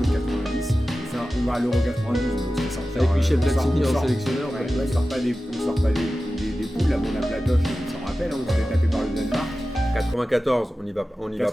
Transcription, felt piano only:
X:1
M:4/4
L:1/8
Q:"Swing 16ths" 1/4=71
K:G#m
V:1 name="Felt piano"
z d3 c B3 | d4 z4 | z d3 c2 d =g |]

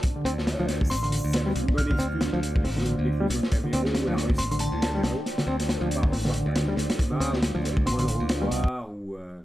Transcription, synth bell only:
X:1
M:4/4
L:1/16
Q:"Swing 16ths" 1/4=138
K:Dm
V:1 name="Synth bell"
z8 c' c' z6 | f'4 z12 | z8 c' c' a4 z2 | z16 |
z8 c' c' z6 |]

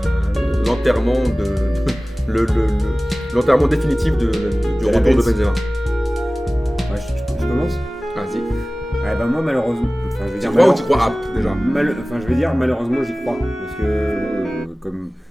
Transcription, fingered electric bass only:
X:1
M:4/4
L:1/16
Q:"Swing 16ths" 1/4=98
K:Db
V:1 name="Fingered electric bass" clef=bass
E,,2 D,, z4 z =D,,2 z4 C,,2 | D,,6- D,, E,, z2 D,,2 z4 | D,,2 C,, z6 z C,,2 B,,, z _C,, =C,, | D,,3 z4 A,,, z2 C,,2 z4 |
_C,,3 z4 =A,,, z2 G,,,2 z4 | =E,,3 z4 =B,,, z2 ^C,,2 z4 |]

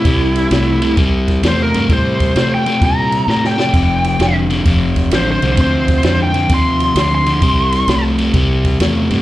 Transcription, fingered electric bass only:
X:1
M:4/4
L:1/8
Q:"Swing" 1/4=130
K:Cmix
V:1 name="Fingered electric bass" clef=bass
C,,2 C,,2 C,,2 E,, G,, | A,,2 C,2 B,,2 A,,2 | F,,,2 F,,,2 F,,,2 A,,, C,, | D,,2 F,,2 _E,,2 D,,2 |
C,,2 C,,2 C,,2 E,, G,, |]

